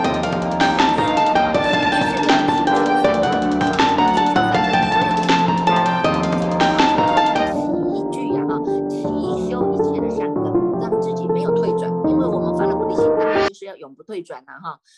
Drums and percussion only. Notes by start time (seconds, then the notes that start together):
0.04 closed hi-hat
0.14 closed hi-hat
0.23 closed hi-hat
0.32 kick, closed hi-hat
0.42 closed hi-hat
0.51 closed hi-hat
0.61 kick, snare, open hi-hat
0.79 snare, closed hi-hat
0.89 closed hi-hat
0.98 kick
1.08 closed hi-hat
1.17 closed hi-hat
1.26 closed hi-hat
1.36 kick, closed hi-hat
1.54 kick, closed hi-hat
1.64 closed hi-hat
1.73 kick, closed hi-hat
1.82 kick, closed hi-hat
1.92 closed hi-hat
2.01 kick, closed hi-hat
2.11 closed hi-hat
2.17 closed hi-hat
2.23 closed hi-hat
2.29 snare, closed hi-hat
2.39 closed hi-hat
2.48 kick
2.58 closed hi-hat
2.67 closed hi-hat
2.76 closed hi-hat
2.86 closed hi-hat
3.05 closed hi-hat
3.14 closed hi-hat
3.23 closed hi-hat
3.32 kick, closed hi-hat
3.42 closed hi-hat
3.51 closed hi-hat
3.61 kick, closed hi-hat, open hi-hat
3.67 closed hi-hat
3.73 closed hi-hat
3.79 snare, closed hi-hat
3.89 closed hi-hat
3.98 kick
4.08 closed hi-hat
4.17 closed hi-hat
4.26 closed hi-hat
4.36 kick, closed hi-hat
4.55 kick, closed hi-hat
4.64 closed hi-hat
4.73 kick, closed hi-hat
4.82 kick, closed hi-hat
4.92 closed hi-hat
5.01 kick, closed hi-hat
5.11 closed hi-hat
5.17 closed hi-hat
5.23 closed hi-hat
5.29 snare, closed hi-hat
5.39 closed hi-hat
5.48 kick
5.58 closed hi-hat
5.67 closed hi-hat
5.76 closed hi-hat
5.86 closed hi-hat
6.04 closed hi-hat
6.14 closed hi-hat
6.23 closed hi-hat
6.32 kick, closed hi-hat
6.42 closed hi-hat
6.51 closed hi-hat
6.61 kick, snare, open hi-hat
6.79 snare, closed hi-hat
6.89 closed hi-hat
6.98 kick
7.07 closed hi-hat
7.17 closed hi-hat
7.26 closed hi-hat
7.36 kick, closed hi-hat